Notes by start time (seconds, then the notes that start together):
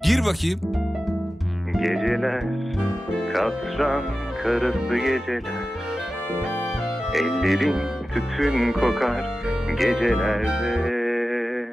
Already playing: E5
0.06 E2
0.40 F2
0.62 G3 A3 E4
0.73 D2 F5
0.95 E5
1.07 E2 G3 A3 E4
1.40 F2
1.73 A2 G3 A3 E4 F5
1.96 E5
2.07 A#2
2.41 C3 A#3 C#4 E4
2.74 G2 E3 A#3 C#4 G4
2.96 muted upright bass stroke
3.07 F2 F3 A3 C4 E4 A4
3.41 C2 A3 E4 F4 C5
3.61 F3 A3 C4 G4 E5, muted upright bass stroke
3.74 A1 C4 F4 A4 E5
4.07 A#1 A#3 E4 G4 D5
4.30 A#3 D#4 G4 C5
4.40 C2
4.74 D#2 G3 A#3 C4 D#4 A#4
4.97 F3 C4 D#4 A4
5.07 F2
5.41 G2 F3 C4 D#4 A4
5.63 muted upright bass stroke
5.75 F2 F3 C4 D4 A#4
5.97 A3 D4 F4 C5
6.08 D2 C4 F4 A4 D5
6.29 F3 C4 D4 A4 A#4
6.41 A2 F4 C5 D5 G5
6.74 A#2 D4 A4 C5 F5
6.99 C4 G4 A4 E5
7.08 A2
7.42 G2 B3 E4 G4 D5
7.64 F#3 A3 C4 D4 F#4 A4 C5
7.75 D2
8.08 C2 F#3 C4 D4 A4
8.42 A#1 F3 D4 A4 A#4
8.75 A1 G3 A#3 D4 F4 A4 D5
9.08 G1 D4 A4 A#4 F5
9.41 F1 F3 D4 A4 A#4
9.75 C2 A#3 E4 G4 C5
10.08 A#1 G3 A#3 C4 E4 G4 A#4 E5
10.42 D2 E4 A#4 C5 G5
10.75 E2 E3 A#3 C4 G4